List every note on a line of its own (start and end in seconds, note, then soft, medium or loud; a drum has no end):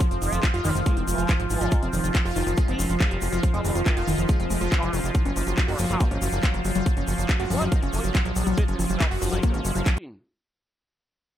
0.00 9.98 F3 medium
0.00 9.98 F4 medium
0.00 kick loud
0.00 closed hi-hat medium
0.11 0.18 F1 medium
0.11 0.14 C4 medium
0.11 closed hi-hat medium
0.22 0.29 F1 loud
0.22 0.27 D#3 medium
0.22 open hi-hat loud
0.22 shaker loud
0.32 0.39 F1 medium
0.32 0.38 F3 medium
0.32 closed hi-hat medium
0.32 shaker medium
0.43 0.46 F3 medium
0.43 kick loud
0.43 clap loud
0.43 closed hi-hat loud
0.43 shaker soft
0.54 0.61 F1 medium
0.54 0.59 F4 loud
0.54 closed hi-hat medium
0.65 0.72 F1 loud
0.65 0.70 D#3 loud
0.65 open hi-hat loud
0.65 shaker medium
0.75 0.82 F1 medium
0.75 0.78 F3 medium
0.75 closed hi-hat medium
0.75 shaker medium
0.86 0.91 G#3 medium
0.86 kick loud
0.86 closed hi-hat medium
0.86 shaker soft
0.97 1.04 F1 medium
0.97 1.00 C4 medium
0.97 closed hi-hat medium
1.08 1.14 F1 loud
1.08 1.13 F3 medium
1.08 open hi-hat loud
1.08 shaker loud
1.18 1.25 F1 medium
1.18 1.23 F3 medium
1.18 closed hi-hat medium
1.18 shaker soft
1.28 1.32 F3 medium
1.28 kick loud
1.28 clap loud
1.28 closed hi-hat medium
1.28 shaker soft
1.40 1.47 G#1 medium
1.40 1.45 F3 medium
1.40 closed hi-hat medium
1.50 1.57 G#1 loud
1.50 1.58 F3 medium
1.50 open hi-hat loud
1.50 shaker medium
1.61 1.68 G#1 medium
1.61 1.64 F3 loud
1.61 closed hi-hat medium
1.61 shaker medium
1.71 1.77 F3 medium
1.71 kick loud
1.71 closed hi-hat medium
1.71 shaker soft
1.83 1.89 F1 medium
1.83 1.86 C4 medium
1.83 closed hi-hat medium
1.93 2.00 F1 loud
1.93 1.98 D#3 medium
1.93 open hi-hat loud
1.93 shaker loud
2.04 2.11 F1 medium
2.04 2.09 F3 medium
2.04 closed hi-hat medium
2.04 shaker medium
2.14 2.18 F3 medium
2.14 kick loud
2.14 clap loud
2.14 closed hi-hat medium
2.14 shaker soft
2.25 2.32 F1 medium
2.25 2.31 F4 loud
2.25 open hi-hat medium
2.36 2.43 F1 loud
2.36 2.41 D#3 loud
2.36 open hi-hat loud
2.36 shaker loud
2.47 2.54 F1 medium
2.47 2.50 F3 medium
2.47 closed hi-hat medium
2.47 shaker medium
2.57 2.63 G#3 medium
2.57 kick loud
2.57 closed hi-hat medium
2.57 shaker soft
2.68 2.75 F#1 medium
2.68 2.71 C4 medium
2.68 closed hi-hat medium
2.79 2.86 F1 loud
2.79 2.84 F3 medium
2.79 open hi-hat loud
2.79 shaker loud
2.90 2.97 F1 medium
2.90 2.95 F3 medium
2.90 closed hi-hat medium
2.90 shaker medium
3.00 3.04 F3 medium
3.00 kick loud
3.00 clap loud
3.00 closed hi-hat medium
3.00 shaker soft
3.11 3.18 F1 medium
3.11 3.16 F3 medium
3.11 closed hi-hat medium
3.21 3.29 F1 loud
3.21 3.30 F3 medium
3.21 open hi-hat loud
3.21 shaker loud
3.33 3.39 F1 medium
3.33 3.36 F3 loud
3.33 closed hi-hat medium
3.33 shaker medium
3.43 3.48 F3 medium
3.43 kick loud
3.43 closed hi-hat medium
3.43 shaker soft
3.54 3.61 F1 medium
3.54 3.57 C4 medium
3.54 closed hi-hat soft
3.65 3.72 F1 loud
3.65 3.70 D#3 medium
3.65 open hi-hat loud
3.65 shaker loud
3.75 3.82 F1 loud
3.75 3.81 F3 medium
3.75 closed hi-hat medium
3.75 shaker medium
3.86 3.89 F3 medium
3.86 kick loud
3.86 clap loud
3.86 closed hi-hat medium
3.86 shaker soft
3.97 4.04 F1 medium
3.97 4.02 F4 loud
3.97 closed hi-hat medium
4.08 4.14 F1 loud
4.08 4.13 D#3 loud
4.08 open hi-hat loud
4.08 shaker medium
4.18 4.25 F1 medium
4.18 4.21 F3 medium
4.18 closed hi-hat medium
4.18 shaker soft
4.29 4.34 G#3 medium
4.29 kick loud
4.29 closed hi-hat medium
4.29 shaker soft
4.40 4.47 F1 medium
4.40 4.43 C4 medium
4.40 closed hi-hat medium
4.50 4.57 F1 loud
4.50 4.58 G#3 medium
4.50 open hi-hat loud
4.50 shaker medium
4.61 4.68 F1 medium
4.61 4.66 F3 loud
4.61 closed hi-hat medium
4.61 shaker soft
4.72 kick loud
4.72 clap loud
4.72 closed hi-hat medium
4.72 shaker soft
4.83 4.89 F1 medium
4.83 4.86 G#3 medium
4.83 closed hi-hat soft
4.93 5.00 F1 loud
4.93 4.96 F3 medium
4.93 open hi-hat loud
4.93 shaker medium
5.04 5.11 F1 medium
5.04 5.07 F3 medium
5.04 closed hi-hat medium
5.04 shaker medium
5.15 5.20 F#3 medium
5.15 kick loud
5.15 closed hi-hat medium
5.15 shaker soft
5.25 5.32 F#1 medium
5.25 5.29 C#4 medium
5.25 closed hi-hat medium
5.36 5.43 F#1 loud
5.36 5.41 F3 medium
5.36 open hi-hat loud
5.36 shaker medium
5.47 5.54 F#1 medium
5.47 5.52 F#3 medium
5.47 closed hi-hat soft
5.47 shaker medium
5.58 5.61 F#3 medium
5.58 kick loud
5.58 clap loud
5.58 closed hi-hat medium
5.58 shaker soft
5.68 5.75 F#1 medium
5.68 5.73 F#4 loud
5.68 open hi-hat medium
5.78 5.86 F#1 loud
5.78 5.84 F3 loud
5.78 open hi-hat loud
5.78 shaker loud
5.90 5.97 F#1 medium
5.90 5.93 F#3 medium
5.90 closed hi-hat soft
5.90 shaker medium
6.00 6.06 A#3 medium
6.00 kick loud
6.00 closed hi-hat medium
6.00 shaker soft
6.11 6.18 G#1 medium
6.11 6.14 C#4 medium
6.11 closed hi-hat medium
6.22 6.29 F#1 loud
6.22 6.27 F#3 medium
6.22 open hi-hat loud
6.22 shaker medium
6.32 6.39 F#1 medium
6.32 6.38 F#3 medium
6.32 closed hi-hat medium
6.32 shaker medium
6.42 6.46 F#3 medium
6.42 kick loud
6.42 clap loud
6.42 closed hi-hat medium
6.42 shaker soft
6.54 6.61 F#1 medium
6.54 6.59 F#3 medium
6.54 closed hi-hat medium
6.65 6.72 F#1 loud
6.65 6.72 F#3 medium
6.65 open hi-hat loud
6.65 shaker medium
6.75 6.82 F#1 medium
6.75 6.78 F#3 loud
6.75 closed hi-hat medium
6.75 shaker medium
6.86 6.91 F#3 medium
6.86 kick loud
6.86 closed hi-hat medium
6.86 shaker soft
6.97 7.04 F#1 medium
6.97 7.00 C#4 medium
6.97 closed hi-hat medium
7.08 7.14 F#1 loud
7.08 7.13 F3 medium
7.08 open hi-hat loud
7.08 shaker medium
7.18 7.25 F#1 medium
7.18 7.23 F#3 medium
7.18 closed hi-hat medium
7.18 shaker medium
7.29 7.32 F#3 medium
7.29 kick loud
7.29 clap loud
7.29 closed hi-hat medium
7.29 shaker soft
7.40 7.47 F#1 medium
7.40 7.45 F#4 loud
7.40 closed hi-hat medium
7.50 7.57 F#1 loud
7.50 7.56 F3 loud
7.50 open hi-hat loud
7.50 shaker loud
7.61 7.68 F#1 medium
7.61 7.64 F#3 medium
7.61 closed hi-hat medium
7.61 shaker medium
7.72 7.77 A#3 medium
7.72 kick loud
7.72 closed hi-hat medium
7.72 shaker soft
7.83 7.89 F#1 medium
7.83 7.86 C#4 medium
7.83 closed hi-hat medium
7.93 8.00 F#1 loud
7.93 7.98 F#3 medium
7.93 open hi-hat loud
7.93 shaker medium
8.04 8.11 F#1 medium
8.04 8.09 F#3 medium
8.04 closed hi-hat medium
8.04 shaker soft
8.15 8.18 F#3 medium
8.15 kick loud
8.15 clap loud
8.15 closed hi-hat medium
8.15 shaker soft
8.25 8.32 A#1 medium
8.25 8.31 F#3 medium
8.25 closed hi-hat medium
8.36 8.43 A#1 loud
8.36 8.44 F#3 medium
8.36 open hi-hat loud
8.36 shaker medium
8.46 8.54 A#1 medium
8.46 8.50 F#3 loud
8.46 closed hi-hat medium
8.46 shaker medium
8.57 8.63 F#3 medium
8.57 kick loud
8.57 closed hi-hat loud
8.57 shaker soft
8.68 8.75 F#1 medium
8.68 8.71 C#4 medium
8.68 closed hi-hat medium
8.79 8.86 F#1 loud
8.79 8.84 F3 medium
8.79 open hi-hat loud
8.79 shaker medium
8.89 8.97 F#1 loud
8.89 8.95 F#3 medium
8.89 closed hi-hat medium
8.89 shaker medium
9.00 9.03 F#3 medium
9.00 kick loud
9.00 clap loud
9.00 closed hi-hat loud
9.00 shaker soft
9.11 9.18 F#1 medium
9.11 9.16 F#4 loud
9.11 open hi-hat medium
9.22 9.29 F#1 loud
9.22 9.27 F3 loud
9.22 open hi-hat loud
9.22 shaker loud
9.32 9.39 F#1 medium
9.32 9.36 F#3 medium
9.32 closed hi-hat medium
9.32 shaker soft
9.43 9.48 A#3 medium
9.43 kick loud
9.43 closed hi-hat loud
9.43 shaker soft
9.54 9.61 G#1 medium
9.54 9.57 C#4 medium
9.54 closed hi-hat medium
9.65 9.72 F#1 loud
9.65 9.70 F#3 medium
9.65 open hi-hat loud
9.65 shaker medium
9.75 9.82 F#1 medium
9.75 9.81 F#3 medium
9.75 closed hi-hat medium
9.75 shaker soft
9.86 9.89 F#3 medium
9.86 kick loud
9.86 clap loud
9.86 closed hi-hat loud
9.86 shaker soft